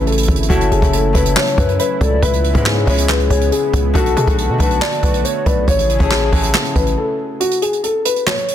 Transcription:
Already playing: 808-style bass A1, analog synth pad C#3 A3 E4 G#4, harp A3 B3 C#4 E4 F#4
0.07 grand piano A4, closed hi-hat
0.12 closed hi-hat
0.18 closed hi-hat
0.23 closed hi-hat
0.28 808-style bass G#1, kick, closed hi-hat
0.36 closed hi-hat
0.43 closed hi-hat
0.48 808-style bass F#1, harp F#3 A3 C#4 E4, analog synth pad F#3, grand piano F#4, soft synth lead A4, kick, closed hi-hat
0.61 closed hi-hat
0.71 808-style bass F#1, grand piano G#4, closed hi-hat
0.81 808-style bass F#1, harp F#3 A3 C#4 E4, kick, closed hi-hat
0.93 grand piano A4, closed hi-hat
1.13 808-style bass F#1, harp F#3 A3 C#4 E4, grand piano B4, kick, closed hi-hat
1.25 closed hi-hat
1.36 grand piano C#5, snare, clap
1.47 closed hi-hat
1.58 808-style bass F#2, soft synth lead B4, kick, closed hi-hat
1.69 closed hi-hat
1.79 grand piano B4, soft synth lead C#5, closed hi-hat
2.01 808-style bass C#2, grand piano A4, soft synth lead D5, kick, closed hi-hat
2.22 808-style bass C#2, analog synth pad G#3 B3, grand piano B4, soft synth lead E5, kick, closed hi-hat
2.33 closed hi-hat
2.44 closed hi-hat
2.54 808-style bass G#2, harp G#3 B3 C#4 E4, grand piano B4, kick, closed hi-hat
2.66 snare, clap
2.86 808-style bass C#2, harp G#3 B3 C#4 E4, grand piano C#5, kick, open hi-hat
2.98 closed hi-hat
3.09 grand piano B4, snare, clap
3.20 closed hi-hat
3.30 808-style bass C#2, grand piano G#4, soft synth lead C#5, kick, closed hi-hat
3.41 closed hi-hat
3.52 grand piano G#4, closed hi-hat
3.73 808-style bass C#2, kick, closed hi-hat
3.94 808-style bass B1, analog synth pad D3 A3 F#4, harp A3 B3 D4 F#4, grand piano F#4, soft synth lead A4, kick, closed hi-hat
4.06 closed hi-hat
4.17 808-style bass B2, grand piano G#4, closed hi-hat
4.26 808-style bass B1, harp A3 B3 D4 F#4, kick, closed hi-hat
4.38 grand piano A4, closed hi-hat
4.49 808-style bass B2
4.58 808-style bass B1, harp A3 B3 D4 F#4, grand piano B4, kick, closed hi-hat
4.71 closed hi-hat
4.81 grand piano D5, snare, clap
4.92 closed hi-hat
5.03 808-style bass B1, soft synth lead B4, kick, closed hi-hat
5.14 closed hi-hat
5.25 soft synth lead C#5, grand piano C#5, closed hi-hat
5.46 808-style bass B1, grand piano B4, soft synth lead D5, kick, closed hi-hat
5.68 808-style bass A1, analog synth pad C#3 E4 G#4, soft synth lead C#5, grand piano C#5, kick, closed hi-hat
5.79 closed hi-hat
5.89 closed hi-hat
5.98 808-style bass A1, harp A3 C#4 E4 G#4, kick, closed hi-hat
6.11 snare, clap
6.31 808-style bass A1, harp A3 C#4 E4 F#4, grand piano G#4, kick, open hi-hat
6.43 closed hi-hat
6.54 snare, clap
6.65 closed hi-hat
6.76 808-style bass A1, grand piano B4, kick, closed hi-hat
6.87 closed hi-hat
6.97 grand piano A4
7.40 grand piano F#4, closed hi-hat
7.51 closed hi-hat
7.62 grand piano G#4, closed hi-hat
7.73 closed hi-hat
7.84 grand piano A4, closed hi-hat
8.05 grand piano B4, closed hi-hat
8.16 closed hi-hat
8.27 grand piano C#5, snare, clap
8.38 closed hi-hat
8.48 closed hi-hat

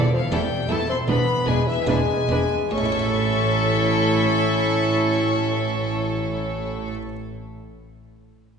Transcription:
Already playing: harpsichord E2, bassoon D3, violin section D5
0.13 bassoon F3, violin section F5
0.31 double bass section E1, cello section E2, harpsichord E2 A3 E4 B4, bassoon G3, viola section E4, violin section A4 G5
0.69 double bass section E1, harpsichord E2, cello section E2, bassoon A3, viola section E4, violin section A4 A5
0.89 bassoon C4, violin section C6
1.08 double bass section E1, harpsichord E2, cello section E2, bassoon B3, viola section D4, violin section B4 B5
1.46 double bass section E1, harpsichord E2, cello section E2, bassoon G#3, viola section D4, violin section B4 G#5
1.67 bassoon E3, violin section E5
1.87 double bass section E1, harpsichord E2 B3 D4 B4, cello section E2, bassoon G#3, viola section D4, violin section B4 G#5
2.29 double bass section E1, harpsichord E2, cello section E2, viola section D4, violin section B4
2.71 double bass section A1, harpsichord A2, cello section A2, bassoon C#4, viola section E4, violin section A4 C#6
2.78 harpsichord A3
2.85 harpsichord E4
2.92 harpsichord C#5
2.99 harpsichord E5

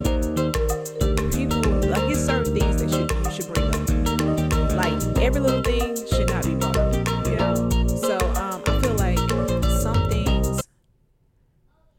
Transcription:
0.04 fingered electric bass D#2, fm electric piano D#3 D#4 G4 D5, clean electric guitar A#4, marimba C5, kick, shaker
0.23 shaker
0.36 fm electric piano D#3 D#4 G4 C5, clean electric guitar C5, high agogo, shaker
0.54 marimba A#4, finger snap, kick, cross-stick, shaker
0.69 low woodblock, shaker
0.86 shaker
0.96 marimba A#4
1.01 fingered electric bass D2, marimba G4, clean electric guitar D5, kick, high agogo, shaker
1.17 finger snap, cross-stick, shaker
1.32 fingered electric bass D#2, shaker
1.51 clean electric guitar A#4, high agogo, shaker
1.63 fm electric piano G3 D#4 G4 C5, finger snap, kick, cross-stick
1.72 fm electric piano D5
1.82 fingered electric bass D2, clean electric guitar G4, shaker
1.95 clean electric guitar A#4, marimba C5, finger snap, cross-stick, high agogo, shaker
2.14 fingered electric bass D#2, shaker
2.28 clean electric guitar A#4, marimba A#4, high agogo
2.45 fingered electric bass D2, shaker
2.59 fingered electric bass D#2, fm electric piano D#3 D#4 G4 D5, clean electric guitar A#4, kick, shaker
2.78 shaker
2.91 fm electric piano D#3 D#4 G4 D5, clean electric guitar C5, high agogo, shaker
3.09 finger snap, kick, cross-stick, shaker
3.24 low woodblock, shaker
3.41 shaker
3.55 fingered electric bass D2, clean electric guitar D5, finger snap, kick, cross-stick, high agogo, shaker
3.73 finger snap, cross-stick, shaker
3.87 fingered electric bass D#2, kick, shaker
4.06 clean electric guitar A#4, high agogo, shaker
4.19 fm electric piano D#3 D#4 G4 D5, finger snap, cross-stick
4.28 fm electric piano D#5
4.37 fingered electric bass D#2, clean electric guitar G4, shaker
4.51 clean electric guitar A#4, finger snap, kick, cross-stick, high agogo, shaker
4.69 fingered electric bass D2, shaker
4.83 clean electric guitar A#4, finger snap, cross-stick, high agogo
5.00 fingered electric bass A#1, shaker
5.15 fingered electric bass C2, fm electric piano C4 G4 A#4 D#5, clean electric guitar A#4, marimba C5, kick, shaker
5.33 shaker
5.46 fm electric piano C4 G4 A#4 D#5, clean electric guitar C5, high agogo, shaker
5.65 marimba A#4, finger snap, kick, cross-stick, shaker
5.80 low woodblock, shaker
5.96 shaker
6.11 fingered electric bass A#1, marimba C5, clean electric guitar D#5, kick, high agogo, shaker
6.28 finger snap, cross-stick, shaker
6.42 fingered electric bass C2, shaker
6.61 clean electric guitar A#4, high agogo, shaker
6.74 fm electric piano C4 G4 A#4 D#5, marimba D#5, finger snap, kick, cross-stick
6.93 fingered electric bass A#1, clean electric guitar G4, shaker
7.06 clean electric guitar A#4, finger snap, cross-stick, high agogo, shaker
7.25 fingered electric bass C2, shaker
7.38 fingered electric bass A#1, fm electric piano A#3 G#4 C5 D5, clean electric guitar A#4, marimba D5, high agogo
7.56 shaker
7.71 clean electric guitar A#4, kick, shaker
7.88 shaker
8.02 fm electric piano A#3 G#4 C5 D5, clean electric guitar C5, high agogo
8.20 finger snap, kick, cross-stick, shaker
8.35 low woodblock, shaker
8.52 shaker
8.66 fingered electric bass G#1, clean electric guitar D5, finger snap, kick, cross-stick, high agogo
8.83 finger snap, cross-stick, shaker
8.98 fingered electric bass A#1, kick, shaker
9.17 clean electric guitar A#4, high agogo, shaker
9.29 fm electric piano A#3 G#4 C5 C#5, finger snap, cross-stick
9.38 fm electric piano D5
9.48 fingered electric bass A#1, clean electric guitar C5, shaker
9.62 clean electric guitar D5, kick, high tom, high agogo, shaker
9.80 fingered electric bass G#1, shaker
9.94 clean electric guitar A#4, mid tom, high agogo
10.11 fingered electric bass A#1, floor tom, shaker
10.25 fingered electric bass C2, fm electric piano C4 G4 A#4 D#5, clean electric guitar A#4, kick, shaker
10.44 shaker
10.58 high agogo, shaker

